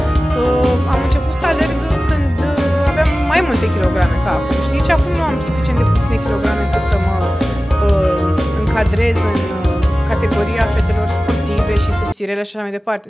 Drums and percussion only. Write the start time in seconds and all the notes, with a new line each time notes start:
0.15 kick, closed hi-hat
0.44 closed hi-hat
0.63 snare, closed hi-hat
0.93 kick, closed hi-hat
1.03 snare
1.11 kick, closed hi-hat
1.41 snare, closed hi-hat
1.61 snare, closed hi-hat
1.90 kick, closed hi-hat
2.09 kick, closed hi-hat
2.38 closed hi-hat
2.57 snare, closed hi-hat
2.86 kick, closed hi-hat
2.97 snare
3.05 kick, closed hi-hat
3.35 snare, closed hi-hat
3.54 snare, closed hi-hat
3.83 kick, closed hi-hat
4.02 kick, closed hi-hat
4.31 closed hi-hat
4.50 snare, closed hi-hat
4.80 kick, closed hi-hat
4.90 snare
4.99 kick, snare
5.13 snare
5.28 high tom
5.47 mid tom
5.63 mid tom
5.77 floor tom
5.86 floor tom
5.95 kick, closed hi-hat
6.24 closed hi-hat
6.44 snare, closed hi-hat
6.73 kick, closed hi-hat
6.92 kick, closed hi-hat
7.21 snare, closed hi-hat
7.41 snare, closed hi-hat
7.71 kick, closed hi-hat
7.89 kick, closed hi-hat
8.18 closed hi-hat
8.37 snare, closed hi-hat
8.67 kick, closed hi-hat
8.77 snare
8.86 kick, closed hi-hat
9.16 snare, closed hi-hat
9.35 snare, closed hi-hat
9.64 kick, closed hi-hat
9.83 kick, closed hi-hat
10.12 closed hi-hat
10.31 snare, closed hi-hat
10.61 kick, closed hi-hat
10.70 snare
10.79 kick, closed hi-hat
11.08 snare, closed hi-hat
11.28 snare, closed hi-hat
11.57 kick, closed hi-hat
11.76 kick, closed hi-hat
12.05 closed hi-hat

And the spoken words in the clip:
Uh, am început să alerg când uh, aveam mai multe kilograme ca acum și nici acum nu am suficient de puține kilograme încât să mă uh, încadrez în uh, categoria fetelor sportive și subțirele și așa mai departe.